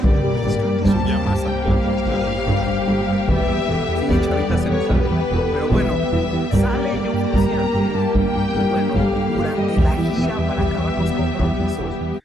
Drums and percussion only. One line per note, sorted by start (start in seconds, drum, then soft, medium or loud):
0.04 taiko loud
0.85 taiko medium
1.66 taiko medium
2.47 taiko medium
3.28 taiko medium
4.09 taiko medium
4.91 taiko medium
5.72 taiko medium
6.53 taiko medium
7.34 taiko medium
8.15 taiko medium
8.96 taiko medium
9.77 taiko medium
10.58 taiko medium
11.39 taiko medium